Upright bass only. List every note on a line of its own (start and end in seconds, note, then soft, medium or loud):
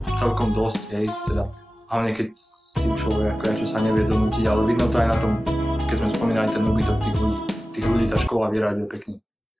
0.07 0.59 G#1 loud
1.27 1.38 G#1 medium
2.77 3.29 C#2 loud
3.97 4.08 B1 medium
4.11 4.37 B1 loud
4.79 5.05 C#2 medium
5.13 5.39 B1 loud
5.46 5.99 C#2 loud
6.67 6.78 B1 medium
6.80 7.07 G#1 loud
7.82 8.08 F#1 medium
8.16 8.27 G#1 loud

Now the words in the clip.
celkom dosť, hej, teda hlavne keď si človek ako ja, čo sa nevie donútiť, ale vidno to aj na tom, keď sme spomínali ten úbytok tých ľudí. Tých ľudí tá škola vyradil pekne.